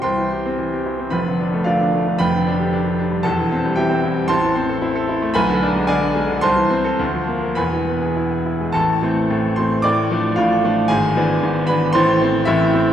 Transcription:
<<
  \new Staff \with { instrumentName = "Grand piano" } { \time 2/4 \key c \major \tempo 4 = 112 <c'' g'' c'''>2 | <b' b''>4 <f' d'' f''>4 | <b' g'' b''>2 | <a' a''>4 <g' e'' g''>8 r8 |
\key a \minor <c'' a'' c'''>2 | <b' gis'' b''>4 <gis' d'' gis''>4 | <c'' a'' c'''>2 | <b' gis'' b''>4 r4 |
<a' a''>4. <c'' c'''>8 | <d'' d'''>4 <f' f''>4 | <gis' gis''>4. <b' b''>8 | <c'' c'''>4 <e' e''>4 | }
  \new Staff \with { instrumentName = "Grand piano" } { \clef bass \time 2/4 \key c \major c,16 e16 g'16 c'16 e16 g'16 e'16 c'16 | <f,, f,>16 d16 d'16 a16 d16 d'16 a16 d16 | <f,, f,>16 d16 d'16 g'16 d'16 g'16 d'16 g16 | <e,, e,>16 e16 c'16 g16 e16 c'16 e'16 g16 |
\key a \minor a,,16 e16 c'16 a'16 e'16 a'16 e'16 a16 | b,,16 d16 d'16 gis16 d16 d'16 gis16 d16 | c,16 e16 c'16 a'16 d,16 f16 bes16 bes'16 | <e,, e,>16 e16 b16 gis'16 e'16 gis'16 e'16 gis16 |
<a,, a,>8 <e a c'>8 <a,, a,>8 <e a c'>8 | <a,, a,>8 <f a d'>8 <a,, a,>8 <f a d'>8 | <gis,, gis,>8 <e b d'>8 <gis,, gis,>8 <e b d'>8 | <a,, a,>8 <e c'>8 <a,, a,>8 <e c'>8 | }
>>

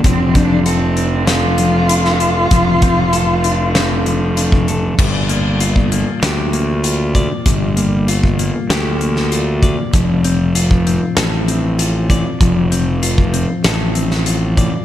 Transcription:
<<
  \new Staff \with { instrumentName = "Cello" } { \time 4/4 \key g \minor \tempo 4 = 97 c'8 d'8 c'4 f'2~ | f'2. r4 | r1 | r1 |
r1 | r1 | }
  \new Staff \with { instrumentName = "Clean electric guitar" } { \time 4/4 \key g \minor f8 c'8 a'8 d'8 c'8 f8 d'8 a'8 | f8 c'8 a'8 d'8 c'8 f8 d'8 a'8 | g8 bes8 f'8 bes8 g'8 bes8 f'8 d''8 | g8 bes8 f'8 bes8 g'8 bes8 f'8 d''8 |
f8 c'8 f'8 c'8 a'8 c'8 f'8 d''8 | f8 c'8 f'8 c'8 a'8 c'8 f'8 d''8 | }
  \new Staff \with { instrumentName = "Fingered electric bass" } { \clef bass \time 4/4 \key g \minor f,,1 | f,,1 | g,,2 d,2 | g,,2 d,2 |
f,,2 a,,2 | f,,2 a,,2 | }
  \new DrumStaff \with { instrumentName = "Drums" } \drummode { \time 4/4 <hh bd>8 <hh bd>8 hh8 hh8 <hh sn>8 hh8 hh16 sn16 hh8 | <hh bd>8 <hh bd>8 hh8 hh8 <hh sn>8 hh8 hh16 bd16 hh8 | <cymc bd>8 hh8 hh16 bd16 hh8 <hh sn>8 hh8 hh8 <hh bd>8 | <hh bd>8 hh8 hh16 bd16 hh8 <hh sn>8 hh16 sn16 hh8 <hh bd>8 |
<hh bd>8 hh8 hh16 bd16 hh8 <hh sn>8 hh8 hh8 <hh bd>8 | <hh bd>8 hh8 hh16 bd16 hh8 <hh sn>8 hh16 sn16 hh8 <hh bd>8 | }
>>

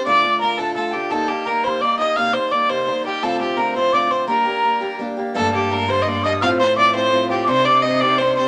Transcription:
<<
  \new Staff \with { instrumentName = "Tin whistle" } { \time 6/8 \key g \minor \tempo 4. = 113 d'''4 bes''8 a''8 a''16. a''32 g''8 | a''4 bes''8 c'''8 d'''8 ees'''8 | f'''8 c'''8 d'''8 c'''4 g''8 | a''8 r8 bes''8 c'''8 d'''8 c'''8 |
bes''2 r4 | a''4. c'''4 ees'''8 | f'''8 c'''8 d'''8 c'''4 g''16. d'''32 | c'''8 d'''8 ees'''8 d'''8 c'''8 c'''8 | }
  \new Staff \with { instrumentName = "Fiddle" } { \time 6/8 \key g \minor d''4 bes'8 a'8 a'8 g'8 | a'8 g'8 bes'8 c''8 d''8 ees''8 | f''8 c''8 d''8 c''4 g'8 | a'8 g'8 bes'8 c''8 d''8 c''8 |
bes'2 r4 | a'8 g'8 bes'8 c''16. ees''32 d''8 ees''8 | f''8 c''8 d''8 c''4 g'8 | c''8 d''8 ees''8 d''8 c''8 c''8 | }
  \new Staff \with { instrumentName = "Steel-string acoustic guitar" } { \time 6/8 \key g \minor <d, a, d a d' f'>8 <d a d' f'>8 <d a d' f'>8 <d, a, d a d' f'>8 <d a d' f'>8 <d a d' f'>8 | <ees g bes ees'>8 <g bes ees'>8 <ees g bes ees'>8 <ees g bes ees'>8 <ees g bes ees'>8 <g bes ees'>8 | <c ees g bes ees'>8 <g bes ees'>8 <ees g bes ees'>8 <c ees g bes ees'>8 <ees g bes ees'>8 <g bes ees'>8 | <d, a, d a c' f'>8 <d a c' f'>8 <d a c' f'>8 <d, a, d a c' f'>8 <d a c' f'>8 <d a c' f'>8 |
<g bes d' g'>8 <bes d' g'>8 <g bes d' g'>8 <g bes d' g'>8 <g bes d' g'>8 <bes d' g'>8 | <g, d g a bes d'>8 <g a bes d'>8 <g a bes d'>8 <g, d g a bes d'>8 <g a bes d'>8 <g a bes d'>8 | <a, f a c' f'>8 <a c' f'>8 <f a c' f'>8 <a, f a c' f'>8 <f a c' f'>8 <a c' f'>8 | <c ees g c' d'>8 <g c' d'>8 <ees g c' d'>8 <c ees g c' d'>8 <ees g c' d'>8 <g c' d'>8 | }
  \new Staff \with { instrumentName = "Cello" } { \clef bass \time 6/8 \key g \minor r2. | r2. | r2. | r2. |
r2. | g,2. | a,2. | c2. | }
>>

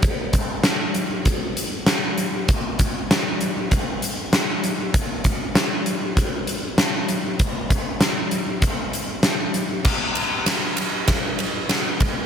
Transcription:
\new DrumStaff \with { instrumentName = "Drums" } \drummode { \time 4/4 \tempo 4 = 98 <hh bd>8 <hh bd>8 <hh sn>8 hh8 <hh bd>8 hh8 <hh sn>8 hh8 | <hh bd>8 <hh bd>8 <hh sn>8 hh8 <hh bd>8 hh8 <hh sn>8 hh8 | <hh bd>8 <hh bd>8 <hh sn>8 hh8 <hh bd>8 hh8 <hh sn>8 hh8 | <hh bd>8 <hh bd>8 <hh sn>8 hh8 <hh bd>8 hh8 <hh sn>8 hh8 |
<cymc bd sn>8 cymr8 <cymr sn>8 cymr8 <bd cymr sn>8 cymr8 <cymr sn>8 <bd cymr>8 | }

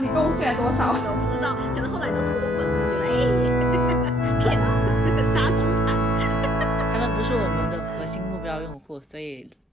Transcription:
<<
  \new Staff \with { instrumentName = "Pipe organ" } { \time 4/4 \key e \phrygian \tempo 4 = 52 << { a'2 b'2 | <e a e''>1 | } \\ { e'8 c'4. d'8 e'4. | e'1 | } >> }
  \new Staff \with { instrumentName = "Pipe organ" } { \clef bass \time 4/4 \key e \phrygian << { c'16 b16 a16 b16 c'16 b16 a16 g16 gis4 b4 | cis'1 | } \\ { <e,, e,>8 <g,, g,>8 <a,, a,>8 <c, c>8 <e, e>8 <d, d>8 <b,, b,>4 | <a,, a,>1 | } >> }
>>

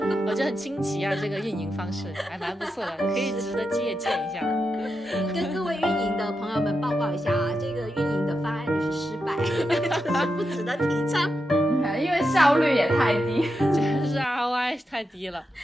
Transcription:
<<
  \new Staff \with { instrumentName = "Grand piano" } { \time 4/4 \key c \lydian \tempo 4 = 85 << { a'4 g'2~ g'8 r8 | \key g \minor d''8. bes'16 d''8 g''8 fis''4 d''4 | f''4 ees''8 d''8 d''4 bes'4 | bes'8. g'16 bes'8 d''8 c''4 bes'4 |
d''4 c''8 bes'8 bes'4 g'4 | } \\ { r1 | d'2 d'2 | d'1 | ees'2 d'2 |
ees'1 | } >> }
  \new Staff \with { instrumentName = "Grand piano" } { \clef bass \time 4/4 \key c \lydian <g d' g'>4 d4 g,4 r4 | \key g \minor g4 bes4 a4 fis4 | g4 d4 bes,4 d4 | ees4 bes,4 f4 d4 |
ees4 c4 bes,4 d4 | }
>>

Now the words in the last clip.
我觉得很新奇啊，这个运营方式 还蛮不错的，可以值得借鉴一下。跟各位运营的朋友们报告一下啊，这个运营的方案就是失败，就是不值得提倡。因为效率也太低。真是 ROI 太低了，